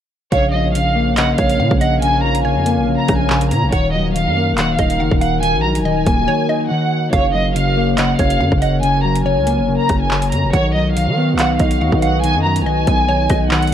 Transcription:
0.32 808-style bass A#1, clean electric guitar C#3, analog synth pad A#3 A#4 C#5 F5, violin section C#5, synth pluck F5, kick, closed hi-hat
0.53 clean electric guitar F3, violin section D#5
0.75 clean electric guitar C#3, violin section F5, closed hi-hat
0.95 clean electric guitar A#3
1.17 clean electric guitar C#3, synth pluck D#5, violin section F#5, clap, closed hi-hat
1.38 808-style bass A#1, clean electric guitar C#4, synth pluck C#5, violin section F5, kick, closed hi-hat
1.49 closed hi-hat
1.59 808-style bass A#2, clean electric guitar C#3, synth pluck F5
1.71 808-style bass A#1, kick
1.81 synth pluck D#5, violin section F#5, closed hi-hat
2.02 clean electric guitar C#3, violin section G#5, closed hi-hat
2.24 clean electric guitar F3, violin section A#5
2.35 closed hi-hat
2.45 clean electric guitar C#3, synth pluck C#5, violin section G#5
2.56 808-style bass F2
2.66 clean electric guitar A#3, closed hi-hat
2.77 808-style bass A#1
2.87 clean electric guitar C#3
2.99 violin section A#5
3.08 808-style bass A#1, clean electric guitar C#4, kick, cross-stick, closed hi-hat
3.20 violin section G#5
3.30 clean electric guitar C#3, clap
3.41 closed hi-hat
3.51 808-style bass A#2, violin section A#5, closed hi-hat
3.63 808-style bass A#1
3.72 808-style bass D#1, clean electric guitar D#3, analog synth pad D#3 D#4 F#4 A#4, violin section C#5, synth pluck F#5, kick, closed hi-hat
3.94 clean electric guitar F#3, violin section D#5
4.15 clean electric guitar D#3, violin section F5, closed hi-hat
4.26 808-style bass F#2
4.36 clean electric guitar A#3
4.53 808-style bass D#1
4.58 clean electric guitar D#3, synth pluck F5, violin section F#5, clap, closed hi-hat
4.79 808-style bass D#1, clean electric guitar D#4, synth pluck D#5, violin section F5, kick, closed hi-hat
4.90 closed hi-hat
5.00 808-style bass F#1, clean electric guitar D#3, synth pluck F#5
5.11 808-style bass D#1, kick
5.21 synth pluck F5, violin section F#5, closed hi-hat
5.43 clean electric guitar D#3, violin section G#5, closed hi-hat
5.54 808-style bass A#1
5.64 clean electric guitar F#3, violin section A#5
5.75 closed hi-hat
5.80 808-style bass D#1
5.85 clean electric guitar D#3, synth pluck D#5, violin section G#5
6.06 808-style bass D#1, clean electric guitar A#3, kick, closed hi-hat
6.28 clean electric guitar D#3, synth pluck C#5
6.49 clean electric guitar D#4, synth pluck D#5
6.71 clean electric guitar D#3, violin section F#5
7.13 808-style bass F#1, clean electric guitar C#3, analog synth pad F#3 A#4 C#5, violin section C#5, synth pluck F5, kick, closed hi-hat
7.34 clean electric guitar F#3, violin section D#5
7.55 clean electric guitar C#3, violin section F5, closed hi-hat
7.77 clean electric guitar A#3
7.98 clean electric guitar C#3, synth pluck D#5, violin section F#5, clap, closed hi-hat
8.19 808-style bass F#1, clean electric guitar C#4, synth pluck C#5, violin section F5, kick, closed hi-hat
8.30 closed hi-hat
8.41 808-style bass F#2, clean electric guitar C#3, synth pluck F5
8.52 808-style bass F#1, kick
8.62 synth pluck D#5, violin section F#5, closed hi-hat
8.83 clean electric guitar C#3, violin section G#5, closed hi-hat
9.04 clean electric guitar F#3, violin section A#5
9.15 closed hi-hat
9.25 clean electric guitar C#3, synth pluck C#5, violin section G#5
9.37 808-style bass C#2
9.46 clean electric guitar A#3, closed hi-hat
9.58 808-style bass F#1
9.68 clean electric guitar C#3
9.80 violin section A#5
9.89 808-style bass F#1, clean electric guitar C#4, kick, cross-stick, closed hi-hat
10.01 violin section G#5
10.11 clean electric guitar C#3, clap
10.22 closed hi-hat
10.32 808-style bass F#2, violin section A#5, closed hi-hat
10.44 808-style bass F#1
10.53 808-style bass B1, clean electric guitar D#3, analog synth pad B3 F#4 B4 D#5, violin section C#5, synth pluck F#5, kick, closed hi-hat
10.75 clean electric guitar F#3, violin section D#5
10.96 clean electric guitar D#3, violin section F5, closed hi-hat
11.07 808-style bass D#3
11.17 clean electric guitar B3
11.34 808-style bass B1
11.39 clean electric guitar D#3, synth pluck F5, violin section F#5, clap, closed hi-hat
11.59 808-style bass B1, clean electric guitar D#4, synth pluck D#5, violin section F5, kick, closed hi-hat
11.71 closed hi-hat
11.81 808-style bass D#2, clean electric guitar D#3, synth pluck F#5
11.92 808-style bass B1, kick
12.02 synth pluck F5, violin section F#5, closed hi-hat
12.23 clean electric guitar D#3, violin section G#5, closed hi-hat
12.35 808-style bass F#2
12.45 clean electric guitar F#3, violin section A#5
12.56 closed hi-hat
12.61 808-style bass B1
12.66 clean electric guitar D#3, synth pluck D#5, violin section G#5
12.87 808-style bass B1, clean electric guitar B3, kick, closed hi-hat
13.09 clean electric guitar D#3, synth pluck C#5
13.30 808-style bass B1, clean electric guitar D#4, synth pluck D#5, kick, cross-stick, closed hi-hat
13.51 clean electric guitar D#3, violin section F#5, clap
13.62 closed hi-hat
13.67 closed hi-hat

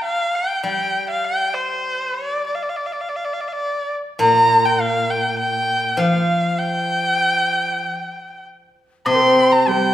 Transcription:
0.04 erhu F5
0.35 erhu G5
0.63 guzheng G3, erhu G5
1.10 erhu F5
1.25 erhu G5
1.54 erhu C5
2.14 erhu D5
2.47 erhu D5
2.55 erhu F5
2.63 erhu D5
2.69 erhu F5
2.77 erhu D5
2.86 erhu F5
2.92 erhu D5
3.01 erhu F5
3.09 erhu D5
3.16 erhu F5
3.25 erhu D5
3.33 erhu F5
3.40 erhu D5
3.48 erhu F5
3.53 erhu D5
4.19 guzheng A#2, erhu A#5
4.65 erhu G5
4.81 erhu F5
5.10 erhu G5
5.39 erhu G5
5.97 guzheng F3, erhu F5
6.59 erhu G5
9.06 guzheng C3, cello C4, xiao C5, erhu C6, high woodblock
9.15 xiao A#4
9.22 xiao C5
9.52 erhu A#5
9.67 cello G3, erhu G5
9.71 xiao G4

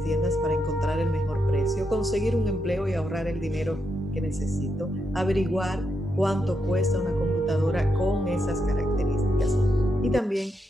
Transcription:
Already playing: synth drone G1 G2
0.03 soft synth lead A#4
1.33 soft synth lead G4
6.40 soft synth lead A#4
7.67 soft synth lead G4
8.30 soft synth lead G#4
8.94 soft synth lead F#4

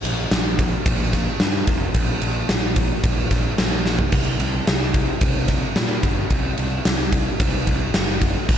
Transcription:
0.04 picked electric bass A#1, ride
0.31 picked electric bass A#1, snare, ride
0.59 kick, ride
0.86 picked electric bass A#1, kick, ride
1.13 kick, snare, ride
1.40 picked electric bass G2, snare, ride
1.67 picked electric bass F1, kick, ride
1.94 picked electric bass A#1, kick, ride
2.22 picked electric bass A#1, ride
2.49 picked electric bass A#1, snare, ride
2.76 kick, ride
3.04 picked electric bass A#1, kick, ride
3.31 picked electric bass A#1, kick, snare, ride
3.58 picked electric bass A#1, snare, ride
3.86 snare
3.99 floor tom
4.12 picked electric bass C2, kick, crash
4.40 picked electric bass C2, ride
4.67 picked electric bass C2, snare, ride
4.94 kick, ride
5.21 picked electric bass C2, kick, ride
5.48 kick, snare, ride
5.76 picked electric bass A#2, snare, ride
6.03 picked electric bass G1, kick, ride
6.30 picked electric bass C2, kick, ride
6.57 picked electric bass C2, ride
6.85 picked electric bass C2, snare, ride
6.99 snare
7.12 kick, ride
7.40 picked electric bass C2, kick, ride
7.67 picked electric bass C2, kick, ride
7.94 picked electric bass F#1, snare, ride
8.21 kick, ride
8.49 picked electric bass G1, kick, crash

